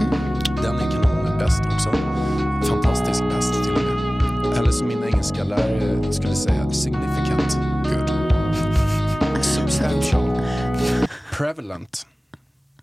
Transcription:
Already playing: C#2 C#3 E3 B3 D#4 F#4
0.12 snare, closed hi-hat, tambourine
0.35 closed hi-hat, tambourine
0.57 D#4, closed hi-hat
0.79 E3 B3 D#4 F#4, closed hi-hat, tambourine
1.03 G#1, kick, closed hi-hat, tambourine
1.26 closed hi-hat, tambourine
1.47 F#4, kick, closed hi-hat
1.70 closed hi-hat, tambourine
1.92 C#2 E3 B3 D#4 A#4, snare, closed hi-hat, tambourine
2.15 E3 B3 D#4 F#4, closed hi-hat, tambourine
2.38 F#4, closed hi-hat
2.61 E3 B3 D#4 G#4, closed hi-hat, tambourine
2.83 B1 F#3 G#3 B3 D#4 G#4, kick, closed hi-hat, tambourine
3.07 closed hi-hat, tambourine
3.30 closed hi-hat
3.52 F#3 B3 D#4 G#4, closed hi-hat, tambourine
3.75 snare, closed hi-hat, tambourine
3.98 closed hi-hat, tambourine
4.20 kick, snare, closed hi-hat
4.42 F#3 B3 D#4 G#4, closed hi-hat, tambourine
4.65 kick, closed hi-hat, tambourine
4.90 closed hi-hat, tambourine
5.11 F#1, kick, closed hi-hat
5.34 closed hi-hat, tambourine
5.56 B1 F#3 B3 D#4 C#5, snare, closed hi-hat, tambourine
5.79 F#3 B3 D#4 G#4, closed hi-hat, tambourine
6.02 F#1, closed hi-hat
6.25 F#3 B3 D#4 B4, closed hi-hat, tambourine
6.47 C#2 C#3 E3 B3 D#4 F#4, kick, closed hi-hat, tambourine
6.71 closed hi-hat, tambourine
6.93 F#4, closed hi-hat
7.16 E3 B3 D#4 F#4, closed hi-hat, tambourine
7.38 snare, closed hi-hat, tambourine
7.62 closed hi-hat, tambourine
7.84 D#4, closed hi-hat
8.07 E3 B3 D#4 F#4, closed hi-hat, tambourine
8.29 G#1, kick, closed hi-hat, tambourine
8.53 closed hi-hat, tambourine
8.75 kick, closed hi-hat
8.98 closed hi-hat, tambourine
9.20 C#2 E3 B3 D#4 A#4, snare, closed hi-hat, tambourine
9.43 E3 B3 D#4 F#4, closed hi-hat, tambourine
9.67 C#4, closed hi-hat
9.89 E3 B3 D#4 G#4, closed hi-hat, tambourine
10.11 B1 F#3 G#3 B3 D#4 G#4, kick, closed hi-hat, tambourine
10.35 closed hi-hat, tambourine
10.58 closed hi-hat
10.79 F#3 B3 D#4 G#4, closed hi-hat, tambourine
11.02 snare, closed hi-hat, tambourine

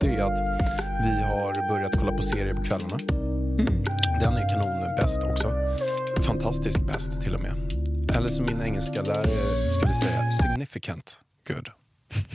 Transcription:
0.00 G1 G3 D4 F4 A4 A#4 F5, kick, closed hi-hat
0.60 G1, kick
0.78 G5, cross-stick, closed hi-hat
1.55 G5, closed hi-hat
1.92 G1 G3 D4 F4 A4 A#4, kick, closed hi-hat
2.32 cross-stick, closed hi-hat
2.70 closed hi-hat
2.80 closed hi-hat
2.89 closed hi-hat
2.99 closed hi-hat
3.08 C2 C3 C4 D#4 A#4 D5, kick, closed hi-hat
3.67 G2, kick
3.86 G5, cross-stick, closed hi-hat
4.05 D#2
4.24 G2 F5, kick
4.63 closed hi-hat
5.00 C2 C3 C4 D#4 A#4 C5 D#5, kick, closed hi-hat
5.40 D5, cross-stick, closed hi-hat
5.78 C5, closed hi-hat
5.88 closed hi-hat
5.97 closed hi-hat
6.07 closed hi-hat
6.16 D1 D3 C4 E4 F4 D5, kick, closed hi-hat
6.75 F1, kick
6.93 cross-stick, closed hi-hat
7.70 D2, closed hi-hat
8.08 D1 D3 C4 E4 F4 D5, kick, closed hi-hat
8.28 closed hi-hat
8.47 C1 A5, cross-stick, closed hi-hat
8.67 D5 F5
8.86 D5, closed hi-hat
8.95 closed hi-hat
9.05 A4 C5, closed hi-hat
9.15 closed hi-hat
9.24 A#1 A#2 A#3 C#4 G#4 C#5, kick, closed hi-hat, crash
9.63 F2
9.83 A#2 G#5, kick
10.01 snare, closed hi-hat
10.39 A#1 G5, kick

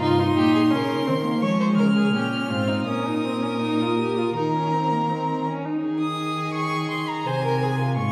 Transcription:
0.01 G2 D#4 F4 C6
0.19 D#4 F4
0.36 A#2 G4
0.55 G#4
0.71 C#3 C#4 A#4
1.07 D#3 C4
1.24 A#3
1.42 F3 G#3 C#5 C#6
1.60 C5
1.77 C#3 A#4 F6
1.96 G#4
2.14 A#2 C#4 G4
2.50 G#2 C4 F4
2.68 D#4
2.87 A#2 C#4 A#4 D#6
3.06 D#4
3.24 C4
3.42 C#4
3.61 D#4
3.81 F4
4.00 G4
4.18 F4
4.36 D#3 D#4 A#4 A#5
4.55 C#4
4.73 C4
4.91 A#3
5.10 C4
5.46 C#4
5.65 D#4
5.83 D#3 G#4
6.00 D#6
6.54 C#6
6.91 C6
7.08 A#5
7.26 C3 C5 G#5
7.44 A#4
7.63 G#4
7.81 F4
7.97 G#2 C#6

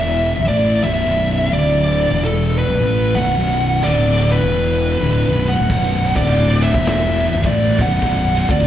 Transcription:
Already playing: E1 E2 B2 E3 E5
0.37 B0 B1 F#2
0.48 A1 A2 E3 A3 D5
0.83 B0 B1 F#2 B2 E5
1.06 B0 B1 F#2 B2
1.52 D1 D2 A2 D3 D5
2.10 E1 E2 B2 E3
2.25 A4
2.58 B4
2.68 B0 B1 F#2
2.80 A1 A2 E3 A3
3.15 B0 B1 F#2 B2 F#5
3.37 B0 B1 F#2 B2
3.84 D1 D2 A2 D3 D5
4.31 B4
4.43 E1 E2 B2 E3
5.00 D1 D2 A2 D3
5.29 B0 B1 F#2 B2
5.48 F#5
5.58 D1 D2 A2
5.70 B0 B1 F#2 B2, kick, crash
6.04 ride
6.16 D1 D2 A2 D3 D5, kick
6.27 ride
6.62 E5, ride
6.74 E1 E2 B2 E3, kick
6.85 E5, snare, ride
7.20 ride
7.32 B0 B1 F#2
7.43 A1 A2 E3 A3 D5, kick, ride
7.79 B0 B1 F#2 B2 F#5, kick, ride
8.02 B0 B1 F#2 B2, kick, ride
8.37 ride
8.49 D1 D2 A2 D3 D5, kick
8.60 ride

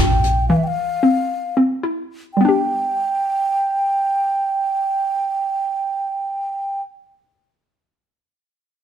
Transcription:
Already playing: A#1 F4
0.00 G5
0.24 closed hi-hat
0.49 E3 F5
0.56 E5
0.64 F5 G5
1.03 C4
1.57 C4
1.83 E4
2.34 G3 G5
2.41 B3
2.45 D4 G4

